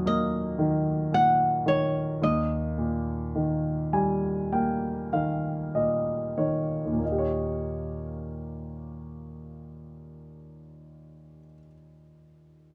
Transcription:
0.00 2.18 D#2 medium
0.00 0.54 A#2 soft
0.00 0.57 D#3 soft
0.00 1.63 F#3 soft
0.06 2.18 A#3 soft
0.06 1.14 D#5 medium
0.59 1.64 D#3 soft
1.12 2.19 A#2 soft
1.12 1.68 F#5 medium
1.66 2.20 D#3 soft
1.66 2.23 C#5 medium
2.22 6.84 D#2 soft
2.22 5.71 D#5 medium
2.78 5.08 A#2 soft
3.35 5.11 D#3 soft
3.93 6.33 G3 soft
3.93 4.48 G#5 soft
4.53 6.97 A#3 soft
4.53 5.09 G5 soft
5.13 6.36 D#3 soft
5.13 5.70 F5 soft
5.75 6.91 A#2 soft
5.75 6.34 D#5 soft
6.38 7.00 D#3 soft
6.38 6.98 C#5 soft
6.85 11.39 D#2 soft
6.92 11.46 A#2 soft
6.99 11.53 A#3 soft
7.05 11.59 D#4 soft
7.12 11.66 G4 soft
7.19 11.73 C#5 soft

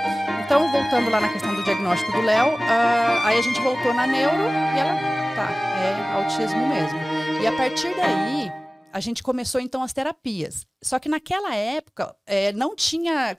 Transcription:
0.00 0.12 G2 medium
0.00 0.12 A#4 soft
0.00 0.29 G5 medium
0.05 0.13 D#4 soft
0.27 0.36 G#2 medium
0.27 0.35 D#4 medium
0.27 0.36 F4 medium
0.27 0.49 F5 medium
0.49 0.58 G#2 medium
0.49 0.59 D#4 soft
0.49 0.59 F4 soft
0.49 0.96 G#5 medium
0.74 0.82 G#2 medium
0.74 0.82 D#4 soft
0.74 0.82 F4 medium
0.95 1.05 G#2 medium
0.95 1.05 D#4 soft
0.95 1.05 F4 soft
0.95 1.18 C6 medium
1.19 1.27 A2 medium
1.19 1.29 D#4 medium
1.19 1.27 F4 medium
1.19 1.27 C6 medium
1.42 1.50 A2 medium
1.42 1.51 D#4 medium
1.42 1.51 F4 soft
1.42 1.65 D#6 medium
1.65 1.74 A2 medium
1.65 1.74 D#4 medium
1.65 1.74 F4 soft
1.65 1.73 D6 medium
1.89 1.97 A2 medium
1.89 1.98 D#4 soft
1.89 1.99 F4 medium
1.89 2.13 C6 medium
2.11 2.21 A#2 medium
2.11 2.21 D4 medium
2.11 2.22 F4 medium
2.11 2.35 A#5 medium
2.35 2.44 A#2 medium
2.35 2.44 D4 medium
2.35 2.45 F4 soft
2.35 2.43 D6 medium
2.59 2.67 A#2 medium
2.59 2.68 D4 medium
2.59 2.69 F4 medium
2.59 2.94 A#5 medium
2.82 2.90 A#2 medium
2.82 2.90 D4 medium
2.82 2.92 F4 medium
2.95 3.05 C6 medium
3.06 3.14 A#2 medium
3.06 3.15 D4 medium
3.06 3.16 F4 medium
3.06 3.31 D6 loud
3.29 3.37 A#2 medium
3.29 3.39 D4 medium
3.29 3.40 F4 soft
3.29 3.76 C6 medium
3.53 3.61 A#2 medium
3.53 3.63 D4 medium
3.53 3.63 F4 medium
3.76 3.85 A#2 medium
3.76 3.86 D4 soft
3.76 4.01 A#5 medium
3.81 3.89 F4 medium
3.99 4.98 D#3 medium
3.99 4.45 D#4 medium
3.99 4.25 D#5 medium
4.03 4.46 G4 medium
4.24 4.48 F5 medium
4.47 4.96 D#4 medium
4.47 4.95 G4 medium
4.47 4.83 G5 medium
4.85 4.89 G#5 medium
4.95 5.47 C3 medium
4.95 5.47 D#4 medium
4.95 5.47 G4 medium
4.95 5.21 G5 medium
5.19 5.46 D#5 medium
5.44 5.98 A#2 medium
5.44 5.99 D4 medium
5.44 5.97 G#4 medium
5.44 5.86 G5 medium
5.84 5.94 F5 medium
5.95 7.81 D#3 medium
5.95 6.48 D#4 soft
5.95 6.48 G4 soft
5.95 6.50 F5 medium
6.49 7.79 D#4 soft
6.49 6.73 G4 medium
6.49 7.52 D#5 medium
6.75 6.83 G#4 medium
7.00 7.40 A#4 medium
7.39 7.52 C5 medium
7.51 7.89 A#4 medium
7.91 7.96 C5 soft
8.02 8.29 D#3 medium
8.02 8.29 D#4 medium
8.02 8.30 G4 medium
8.02 8.29 D#5 medium

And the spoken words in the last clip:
Então, voltando lá na questão do diagnóstico do Léo, uh, aí a gente voltou na neuro e ela, tá, é autismo mesmo. E a partir daí, a gente começou então as terapias. Só que naquela época é, não tinha.